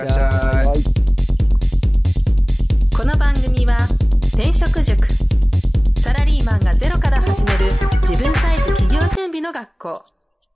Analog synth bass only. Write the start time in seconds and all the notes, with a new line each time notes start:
0.20 F#1
0.31 F#2
0.42 F#1
0.64 F#1
0.75 F#1
0.85 F#1
1.07 F#1
1.18 F#1
1.29 F#1
1.51 F#1
1.62 F#1
1.72 F#1
1.94 F#1
2.05 F#2
2.16 F#1
2.38 F#1
2.49 F#1
2.59 F#1
2.81 F#1
2.92 F#1
3.03 F#1
3.25 F#1
3.35 F#1
3.46 F#1
3.68 F#1
3.79 F#2
3.90 F#1
4.12 F#1
4.22 F#1
4.33 F#1
4.55 F#1
4.66 F#1
4.77 F#1
4.99 F#1
5.09 F#1
5.20 F#1
5.42 F#1
5.53 F#2
5.64 F#1
5.86 F#1
5.96 F#1
6.07 F#1
6.29 F#1
6.40 F#1
6.51 F#2
6.72 F#1
6.83 F#1
6.94 F#1
7.16 F#1
7.27 F#2
7.38 F#1
7.59 F#1
7.70 F#1
7.81 F#1
8.03 F#1
8.14 F#1
8.25 F#1
8.46 F#1
8.57 F#1
8.68 F#1
8.90 F#1
9.01 F#2
9.12 F#1